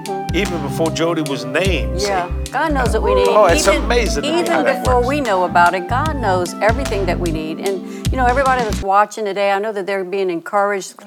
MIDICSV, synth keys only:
0, 0, Header, 1, 2, 480
1, 0, Start_track
1, 0, Tempo, 800000
1, 1714, Time_signature, 4, 2, 24, 8
1, 5296, End_track
2, 0, Start_track
2, 0, Title_t, "Synth keys"
2, 0, Program_c, 0, 88
2, 0, Control_c, 0, 64, 127
2, 0, Note_on_c, 0, 51, 73
2, 0, Note_on_c, 0, 60, 72
2, 0, Note_on_c, 0, 62, 74
2, 0, Note_on_c, 0, 67, 81
2, 167, Note_off_c, 0, 51, 0
2, 167, Note_on_c, 0, 51, 75
2, 173, Note_off_c, 0, 60, 0
2, 173, Note_on_c, 0, 60, 64
2, 179, Note_off_c, 0, 62, 0
2, 179, Note_on_c, 0, 62, 72
2, 182, Note_off_c, 0, 67, 0
2, 182, Note_on_c, 0, 67, 80
2, 336, Note_off_c, 0, 51, 0
2, 338, Note_off_c, 0, 60, 0
2, 341, Note_off_c, 0, 62, 0
2, 343, Note_off_c, 0, 67, 0
2, 408, Note_on_c, 0, 51, 74
2, 413, Note_on_c, 0, 60, 71
2, 418, Note_on_c, 0, 50, 68
2, 423, Note_on_c, 0, 67, 86
2, 1109, Note_off_c, 0, 51, 0
2, 1112, Note_off_c, 0, 60, 0
2, 1115, Note_off_c, 0, 50, 0
2, 1117, Note_off_c, 0, 67, 0
2, 1709, Note_on_c, 0, 54, 80
2, 1713, Note_on_c, 0, 59, 75
2, 1719, Note_on_c, 0, 62, 77
2, 1722, Control_c, 0, 64, 0
2, 1723, Note_on_c, 0, 69, 92
2, 1811, Control_c, 0, 64, 127
2, 1978, Note_off_c, 0, 54, 0
2, 1981, Note_off_c, 0, 59, 0
2, 1984, Note_off_c, 0, 62, 0
2, 1986, Note_off_c, 0, 69, 0
2, 2088, Note_on_c, 0, 54, 75
2, 2094, Note_on_c, 0, 59, 70
2, 2098, Note_on_c, 0, 62, 68
2, 2102, Note_on_c, 0, 64, 82
2, 2256, Note_off_c, 0, 54, 0
2, 2259, Note_off_c, 0, 59, 0
2, 2261, Note_off_c, 0, 62, 0
2, 2263, Note_off_c, 0, 64, 0
2, 2328, Note_on_c, 0, 54, 76
2, 2331, Note_on_c, 0, 59, 72
2, 2336, Note_on_c, 0, 62, 69
2, 2343, Note_on_c, 0, 69, 85
2, 3030, Note_off_c, 0, 54, 0
2, 3031, Note_off_c, 0, 59, 0
2, 3034, Note_off_c, 0, 62, 0
2, 3037, Note_off_c, 0, 69, 0
2, 3629, Note_on_c, 0, 55, 79
2, 3635, Note_on_c, 0, 60, 73
2, 3639, Note_on_c, 0, 64, 71
2, 3642, Control_c, 0, 64, 0
2, 3643, Note_on_c, 0, 69, 87
2, 3750, Control_c, 0, 64, 127
2, 3899, Note_off_c, 0, 55, 0
2, 3901, Note_off_c, 0, 60, 0
2, 3904, Note_off_c, 0, 64, 0
2, 3906, Note_off_c, 0, 69, 0
2, 4008, Note_on_c, 0, 55, 73
2, 4013, Note_on_c, 0, 60, 66
2, 4018, Note_on_c, 0, 64, 66
2, 4022, Note_on_c, 0, 69, 80
2, 4176, Note_off_c, 0, 55, 0
2, 4178, Note_off_c, 0, 60, 0
2, 4181, Note_off_c, 0, 64, 0
2, 4183, Note_off_c, 0, 69, 0
2, 4250, Note_on_c, 0, 55, 76
2, 4254, Note_on_c, 0, 60, 72
2, 4260, Note_on_c, 0, 64, 68
2, 4264, Note_on_c, 0, 69, 85
2, 4951, Note_off_c, 0, 55, 0
2, 4953, Note_off_c, 0, 60, 0
2, 4956, Note_off_c, 0, 64, 0
2, 4958, Note_off_c, 0, 69, 0
2, 5296, End_track
0, 0, End_of_file